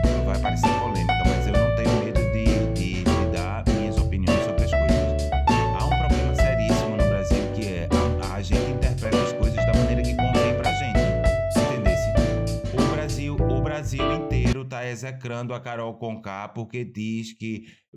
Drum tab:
HH |x-x-x-x-x-x-x-x-|x-x-x-x-x-x-x-x-|x-x-x-x-x-x-x-x-|x-x-x-x-x-xxx-x-|
SD |o---o---o---o---|o--oo---o---o---|o---o---o---o---|o---o---o---o---|
BD |o-------o-o---o-|o-------o-o---o-|o-------o-o---o-|o-------o-o---o-|

HH |x-x-x-x-x-x-x-xx|x-x-x-x---------|
SD |o---o---o---o---|o--oo----------o|
BD |o-------o-o---o-|o-------o-------|